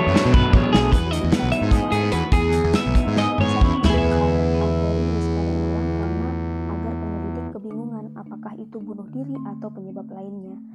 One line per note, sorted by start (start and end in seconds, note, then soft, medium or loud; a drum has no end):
0.00 0.32 B2 medium
0.00 0.13 F#3 medium
0.00 0.92 A3 medium
0.00 0.13 B3 medium
0.00 0.14 D4 medium
0.00 1.73 E4 medium
0.00 0.33 C#5 medium
0.07 0.14 F#2 medium
0.13 0.91 B2 medium
0.13 0.90 F#3 medium
0.13 0.92 B3 medium
0.13 0.91 D4 medium
0.13 snare medium
0.25 0.41 B2 medium
0.33 0.52 B2 medium
0.33 0.53 B4 medium
0.33 kick loud
0.33 mid tom medium
0.53 0.62 A1 medium
0.53 0.71 C#3 medium
0.53 0.72 C#5 medium
0.53 kick medium
0.71 0.92 D3 medium
0.71 0.92 G#4 medium
0.71 snare medium
0.75 0.91 B1 medium
0.92 2.32 E2 medium
0.92 1.18 E2 medium
0.92 1.11 B4 medium
0.92 kick medium
0.92 closed hi-hat medium
1.11 2.52 E3 medium
1.11 1.31 D#5 medium
1.11 closed hi-hat medium
1.24 1.31 E2 medium
1.31 1.93 B3 medium
1.31 1.51 B4 medium
1.31 snare medium
1.31 closed hi-hat medium
1.43 1.51 B1 medium
1.52 2.36 D#4 soft
1.52 1.72 E5 medium
1.52 closed hi-hat soft
1.61 1.79 G#2 medium
1.71 2.13 G#4 medium
1.71 1.92 D#5 medium
1.71 kick medium
1.71 closed hi-hat medium
1.92 2.09 G#2 medium
1.92 2.03 A3 soft
1.92 2.12 G#4 medium
1.92 closed hi-hat soft
2.03 2.33 B3 soft
2.12 2.21 E2 medium
2.12 2.31 F#4 soft
2.12 2.32 B4 medium
2.12 closed hi-hat soft
2.32 3.83 E2 medium
2.32 2.60 E2 medium
2.32 2.75 G#4 medium
2.32 kick medium
2.32 closed hi-hat medium
2.52 3.86 E3 medium
2.52 closed hi-hat medium
2.64 2.73 E2 medium
2.73 3.39 B3 medium
2.73 3.18 E5 medium
2.73 snare medium
2.73 closed hi-hat medium
2.86 2.95 B1 medium
2.95 3.83 D#4 soft
2.95 kick medium
2.95 closed hi-hat soft
3.07 3.26 G#2 medium
3.17 3.62 G#4 soft
3.17 3.40 D#5 medium
3.17 snare soft
3.38 3.59 G#2 medium
3.38 3.83 B3 soft
3.38 3.85 C#5 medium
3.38 mid tom medium
3.61 3.72 E2 medium
3.61 3.74 E4 medium
3.61 kick medium
3.74 3.85 F#4 soft
3.84 7.49 E2 medium
3.84 7.46 E2 medium
3.84 7.52 E3 medium
3.84 3.98 E4 medium
3.84 snare medium
3.84 floor tom medium
3.84 crash medium
3.89 7.54 B3 medium
3.89 7.51 G#4 medium
3.89 4.61 G#4 soft
3.94 7.55 B4 medium
3.94 7.59 E5 medium
4.55 8.19 B4 soft
4.61 8.26 E5 medium